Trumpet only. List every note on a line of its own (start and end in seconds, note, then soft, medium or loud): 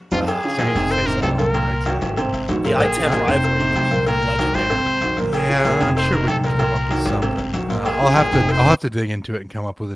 0.12 0.20 F4 loud
0.29 0.93 G#4 loud
0.91 1.08 C5 loud
1.06 1.22 A#4 loud
1.22 1.29 A4 medium
1.38 1.97 A#4 medium
2.81 3.31 G#4 loud
3.29 4.06 C5 loud
4.07 4.56 A#4 loud
4.55 5.18 C5 loud
5.34 5.93 G#4 medium
5.98 6.15 C5 loud
6.14 6.29 A#4 medium
6.30 6.37 A4 medium
6.46 7.04 A#4 medium
7.87 8.53 G#4 loud
8.51 8.77 C5 loud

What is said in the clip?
Uh, uh, Sam Houston State's not on I-10. The I-10 rivalry would be legendary. Yeah, I'm sure we can come up with something. Uh, I'll have to I'll have to dig into it and come up with a